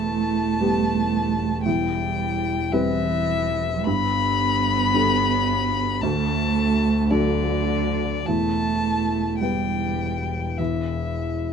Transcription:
Already playing: E1 E2 A3 A5
0.61 G3 B3 G4
1.65 E2 G3 G5
2.72 E3 G3 C4 B4 E5
3.85 G1 G2 B3 B5
4.94 G3 D4 A4
6.01 D2 A3 A5
7.11 D3 F#3 D4 A4 D5
8.27 E1 E2 A3 A5
9.40 G3 B3 B4 G5
10.58 E2 E3 E5

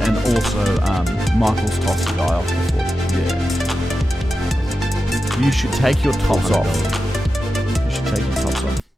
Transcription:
Already playing: G1 G3 A#3 F4 A4 C5 F5
0.05 E5, closed hi-hat
0.16 A#4
0.25 G1 A#3 F4 A4 C5 G5, open hi-hat
0.31 closed hi-hat
0.36 A4 C5, closed hi-hat
0.41 closed hi-hat
0.46 G4, clap, closed hi-hat
0.56 A4
0.66 G1 A#3 F4 A4 C5 D5 G5, closed hi-hat
0.76 G1 A#3 F4 A4 A#4 C5 A5, kick
0.86 F4 E5, closed hi-hat
0.97 A4, kick
1.06 G4 F5, closed hi-hat
1.17 A4
1.27 F1 F3 C4 F4 G4 A4 E5 G5, kick, closed hi-hat
1.37 A4
1.47 E4, closed hi-hat
1.58 G4 G5
1.67 F4, closed hi-hat
1.78 G4
1.87 F1 C4 F4 A4 E5 G5, open hi-hat
1.93 closed hi-hat
1.98 A4, closed hi-hat
2.03 closed hi-hat
2.08 E4, clap
2.18 G4 G5
2.28 F4, kick, closed hi-hat
2.39 F1 C4 F4 G4 A4 E5 G5
2.48 A5, closed hi-hat
2.59 A4
2.69 F1 C4 E4 F4 A4 E5 G5, kick, closed hi-hat
2.79 G4 G5
2.89 F4, closed hi-hat
3.00 G4
3.09 closed hi-hat
3.20 A4
3.29 E4 F5, closed hi-hat
3.40 G4
3.50 F1 C4 F4 A4 E5 G5, open hi-hat
3.55 closed hi-hat
3.60 G4 D5, closed hi-hat
3.65 closed hi-hat
3.70 clap, closed hi-hat
3.81 A4
3.90 F1 C4 E4 F4 A4 D5 E5 G5, closed hi-hat
4.01 G4, kick
4.11 F4 G5, closed hi-hat
4.21 G4, kick
4.31 G5, closed hi-hat
4.41 A4
4.51 G1 G3 A#3 F4 A4 C5 G5 A5, kick, closed hi-hat
4.62 A4
4.71 G4, closed hi-hat
4.82 A4 A5
4.92 closed hi-hat
5.02 A#4
5.12 G1 A#3 F4 A4 C5 G5 A5, open hi-hat
5.17 closed hi-hat
5.22 A4, closed hi-hat
5.27 closed hi-hat
5.32 G4, clap, closed hi-hat
5.43 A4 A5
5.52 kick, closed hi-hat
5.63 G1 A#3 F4 A4 A#4 C5 G5
5.73 F4 A#5, closed hi-hat
5.83 A4
5.93 G1 A#3 F4 G4 A4 C5 F5, kick, closed hi-hat
6.04 A4 A5
6.13 closed hi-hat
6.24 A#4
6.33 F4, closed hi-hat
6.44 A4
6.54 G4 G5, closed hi-hat
6.64 A4
6.74 G1 A#3 F4 A4 C5 G5, open hi-hat
6.79 closed hi-hat
6.85 A#4 E5, closed hi-hat
6.89 closed hi-hat
6.94 F4, clap, closed hi-hat
7.05 A4
7.15 G1 A#3 F4 G4 A4 C5 D5 G5, closed hi-hat
7.25 G1 A#3 F4 A4 C5 A5, kick
7.35 D5, closed hi-hat
7.45 A#4
7.55 F4 D5, closed hi-hat
7.66 A4
7.75 C2 C3 A#3 C4 D4 E4 A#4 D5 E5 G5, kick, closed hi-hat
7.86 A#4
7.96 G4, closed hi-hat
8.06 A#4 E5
8.16 closed hi-hat
8.26 C5
8.36 C2 C4 E4 A#4 D5 E5 G5, open hi-hat
8.41 closed hi-hat
8.47 A#4, closed hi-hat
8.52 closed hi-hat
8.56 G4, clap, closed hi-hat
8.67 A#4 E5
8.77 kick, closed hi-hat

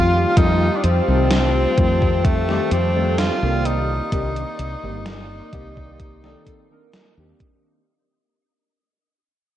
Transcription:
Already playing: F2 D#3 G3 A3 C4 F4 G4 F5 A5
0.36 F2 D#3 G3 A3 C4 D#4 F4, kick, closed hi-hat
0.77 D4
0.84 F2 C4, closed hi-hat
1.07 C2 D#3 G3 A3 C4 F4
1.31 snare, closed hi-hat
1.77 F2 D#3 G3 A3 C4 F4, kick, closed hi-hat
2.02 kick
2.25 A3, kick, closed hi-hat
2.48 D#3 G3 A3 C4 G4, snare
2.71 F2 C4, closed hi-hat
2.95 D#3 G3 A3 C4 A4
3.18 F4, snare, closed hi-hat
3.42 C2 D#3 A#3 C4 G4 D5
3.65 A#3 D#4 D5 C6, closed hi-hat
4.11 C2 D#3 A#3 C4 D4 G4, kick, closed hi-hat
4.36 closed hi-hat
4.59 C2, closed hi-hat
4.82 G1 D#3 A#3 C4 G4 D5
5.06 snare, closed hi-hat
5.52 C2 D#3 A#3 C4 G4 D5, kick, closed hi-hat
5.77 kick
6.00 kick, closed hi-hat
6.23 D#3 A#3 C4 A4 D5, snare
6.47 kick, closed hi-hat
6.70 D#3 A#3 C4 D4 A#4
6.94 snare, closed hi-hat
7.17 D#2 D#3 A#3 C4 D4 G4
7.40 kick, closed hi-hat

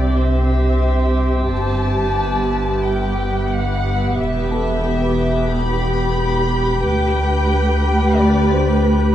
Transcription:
Already playing: C2 C3 C4 G4 C5 D5 E5 E6, impact
0.17 E5
1.51 G1 G2 B4 A5
2.18 B3
2.84 G5
3.51 F#5
4.18 E1 E2 G4 E5 G5 B6
4.51 A4 A5
4.84 G6
5.51 B5
6.84 D2 B4 G5 B5
8.18 D5
8.51 C5

